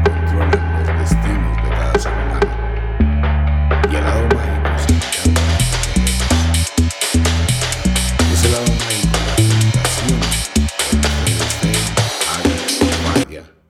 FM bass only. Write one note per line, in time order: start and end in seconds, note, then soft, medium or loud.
0.00 1.09 E2 medium
1.11 2.98 A1 medium
3.00 4.87 D2 medium
4.89 4.99 E2 loud
5.25 5.56 E2 medium
5.60 5.92 E1 medium
5.96 6.27 B1 loud
6.31 6.63 E2 medium
6.78 6.88 E2 loud
7.14 7.45 E2 medium
7.49 7.81 E1 medium
7.85 8.16 B1 loud
8.20 8.52 E2 medium
8.67 8.77 A1 loud
9.03 9.34 A1 medium
9.38 9.70 A2 medium
9.74 10.05 E1 loud
10.09 10.40 A1 medium
10.56 10.66 D2 loud
10.92 11.23 D2 loud
11.27 11.59 D1 medium
11.63 11.94 A1 medium
11.98 12.08 D1 loud
12.45 12.55 E2 loud
12.81 13.12 E2 loud
13.16 13.23 E1 medium